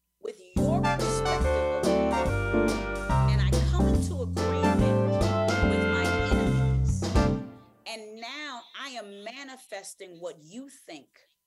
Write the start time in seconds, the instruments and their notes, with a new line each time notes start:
0.56 upright bass F1, grand piano G3 A3 C4 D4, open hi-hat
0.83 trumpet section G4 D5 F5 A5
0.99 saxophone section G3 C4 D4 A4, snare, closed hi-hat
1.26 trumpet section F#4 C5 D5 F#5, open hi-hat
1.40 upright bass D2, saxophone section A3 D4 F#4 C5, open hi-hat
1.83 grand piano F#3 A3 C4 E4, saxophone section C4 A4 D5, snare, closed hi-hat
1.87 saxophone section F#4
2.11 trumpet section G4 D5 F5 A#5, open hi-hat
2.15 saxophone section A3 D4 F#4 C5
2.25 upright bass G1, saxophone section F4 A#4, open hi-hat
2.30 saxophone section G3 D4
2.53 grand piano A3 A#3 D4 F4
2.68 snare, closed hi-hat
2.95 open hi-hat
3.09 upright bass C2, trumpet section G4 C5 E5 A#5, open hi-hat
3.52 snare, closed hi-hat
3.79 grand piano G3 A3 C4 D4, open hi-hat
3.93 upright bass F2, open hi-hat
4.36 saxophone section G3 C4 D4 A4, snare, closed hi-hat
4.63 grand piano G3 A3 C4 D4, trumpet section G4 D5 F5 A5, open hi-hat
4.78 upright bass A2, saxophone section A3 D4 G4 C5, open hi-hat
5.07 saxophone section C4 G4 A4 D5
5.20 upright bass G2, saxophone section C4 F4 A4 E5, snare, closed hi-hat
5.48 saxophone section D4 A4 C5 F5, snare, ride
5.62 upright bass F2, grand piano G3 A3 C4 D4
6.04 snare, closed hi-hat
6.18 upright bass G2
6.31 upright bass F#2, grand piano G3 A3 C4 D4, kick, open hi-hat
6.46 upright bass C2, open hi-hat
6.88 upright bass F#2
7.02 snare
7.15 upright bass F1, grand piano G3 A3 C4 D4, trumpet section G4 D5 F5 A5, kick, snare, crash